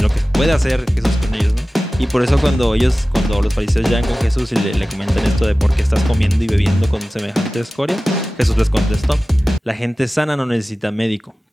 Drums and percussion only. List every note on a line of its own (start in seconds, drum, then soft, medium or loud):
0.09 snare soft
0.09 closed hi-hat soft
0.17 closed hi-hat medium
0.34 snare loud
0.34 closed hi-hat medium
0.44 snare medium
0.52 kick medium
0.52 closed hi-hat medium
0.62 snare soft
0.62 closed hi-hat soft
0.69 closed hi-hat medium
0.79 closed hi-hat soft
0.87 kick loud
0.87 closed hi-hat medium
0.97 closed hi-hat soft
1.05 snare loud
1.05 closed hi-hat medium
1.13 closed hi-hat soft
1.22 snare soft
1.22 closed hi-hat medium
1.32 snare medium
1.40 kick loud
1.40 closed hi-hat medium
1.50 closed hi-hat soft
1.57 closed hi-hat medium
1.68 closed hi-hat soft
1.75 snare loud
1.75 closed hi-hat medium
1.92 kick medium
1.92 snare soft
1.92 closed hi-hat medium
2.02 snare soft
2.02 closed hi-hat soft
2.10 closed hi-hat medium
2.20 snare soft
2.27 kick loud
2.27 snare loud
2.27 snare soft
2.27 closed hi-hat medium
2.37 snare loud
2.37 snare soft
2.37 closed hi-hat medium
2.37 closed hi-hat soft
2.45 snare loud
2.45 closed hi-hat medium
2.55 kick medium
2.63 closed hi-hat medium
2.80 kick loud
2.80 closed hi-hat medium
2.89 snare soft
2.89 closed hi-hat soft
2.98 closed hi-hat medium
3.15 snare loud
3.15 closed hi-hat medium
3.25 snare medium
3.33 kick medium
3.33 closed hi-hat medium
3.43 snare soft
3.43 closed hi-hat soft
3.50 closed hi-hat medium
3.50 closed hi-hat loud
3.60 closed hi-hat soft
3.68 kick loud
3.68 closed hi-hat medium
3.77 closed hi-hat soft
3.84 snare loud
3.84 closed hi-hat medium
3.95 closed hi-hat soft
4.03 snare medium
4.03 snare soft
4.03 closed hi-hat medium
4.07 snare medium
4.07 closed hi-hat medium
4.13 snare medium
4.13 closed hi-hat medium
4.16 snare medium
4.16 closed hi-hat medium
4.20 kick loud
4.20 closed hi-hat medium
4.30 closed hi-hat soft
4.38 closed hi-hat medium
4.48 closed hi-hat soft
4.56 snare loud
4.56 closed hi-hat medium
4.73 kick medium
4.73 snare soft
4.73 closed hi-hat medium
4.82 snare soft
4.82 closed hi-hat soft
4.90 closed hi-hat medium
5.00 snare soft
5.08 kick loud
5.08 snare loud
5.08 snare soft
5.08 closed hi-hat medium
5.18 snare loud
5.18 snare soft
5.18 closed hi-hat soft
5.18 closed hi-hat medium
5.25 snare loud
5.25 closed hi-hat medium
5.35 kick medium
5.43 closed hi-hat medium
5.61 kick loud
5.61 closed hi-hat loud
5.61 closed hi-hat medium
5.70 snare soft
5.70 closed hi-hat soft
5.78 closed hi-hat medium
5.96 snare loud
5.96 closed hi-hat loud
5.96 closed hi-hat medium
6.05 snare medium
6.14 kick medium
6.14 closed hi-hat medium
6.23 snare soft
6.23 closed hi-hat soft
6.31 closed hi-hat medium
6.31 closed hi-hat loud
6.40 closed hi-hat soft
6.49 kick loud
6.49 closed hi-hat medium
6.58 closed hi-hat soft
6.66 snare loud
6.66 closed hi-hat loud
6.66 closed hi-hat medium
6.76 closed hi-hat soft
6.84 snare soft
6.84 closed hi-hat medium
6.94 snare soft
7.01 closed hi-hat loud
7.01 closed hi-hat medium
7.10 closed hi-hat soft
7.19 closed hi-hat medium
7.28 closed hi-hat soft
7.36 snare loud
7.36 closed hi-hat medium
7.45 snare medium
7.54 closed hi-hat medium
7.63 closed hi-hat soft
7.71 closed hi-hat loud
7.71 closed hi-hat medium
7.89 snare loud
7.89 snare soft
7.89 closed hi-hat medium
7.98 snare soft
7.98 closed hi-hat soft
8.06 snare loud
8.06 snare medium
8.06 closed hi-hat medium
8.11 snare medium
8.11 closed hi-hat medium
8.15 snare loud
8.15 closed hi-hat medium
8.24 closed hi-hat medium
8.41 kick loud
8.41 closed hi-hat loud
8.51 snare soft
8.51 closed hi-hat soft
8.59 closed hi-hat medium
8.77 snare loud
8.77 closed hi-hat loud
8.77 closed hi-hat medium
8.94 kick medium
8.94 closed hi-hat medium
9.04 snare soft
9.04 closed hi-hat soft
9.12 closed hi-hat medium
9.12 closed hi-hat loud
9.21 closed hi-hat soft
9.29 kick loud
9.29 closed hi-hat medium
9.39 closed hi-hat soft
9.47 snare loud
9.47 closed hi-hat loud
9.47 closed hi-hat medium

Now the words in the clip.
lo que puede hacer Jesús con ellos, ¿no? Y por eso cuando ellos, cuando los fariseos llegan con Jesús y le, le comentan esto de por qué estás comiendo y bebiendo con semejante escoria, Jesús les contestó, la gente sana no necesita médico,